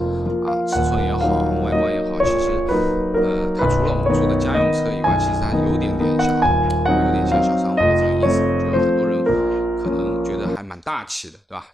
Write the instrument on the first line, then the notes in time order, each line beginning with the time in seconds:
grand piano
Already playing: F1 F2 F3 A#3 F4 D5
0.26 F3 A#3 F4
0.47 F5
0.72 D#1 D#2 F#5
1.21 F#3 A#3 D#4 F5
1.72 F#3 A#3 D#4 D#5
2.20 A#1 A#2 C#5
2.69 F#3 A#3 D#4 B4
3.14 F#3 A#3 D#4 A#4
3.59 B0 B1 B4
4.06 D#3 B3 D#4 C#5
4.54 D#3 B3 D#4 D#5
5.04 B0 B1 G#5
5.52 D#3 B3 D#4
6.00 D#3 B3 D#4
6.19 F#5
6.42 D#1 D#2 G#5
6.86 F#3 C4 D#4 F#5
7.32 F#3 C4 D#4 F5
7.77 F1 F2 D#5
8.23 F3 A3 C4 C#5
8.73 F3 A3 C4 C5
9.26 A#1 A#2 A#4
9.86 F3 A#3 C#4
10.45 F3 A#3 C#4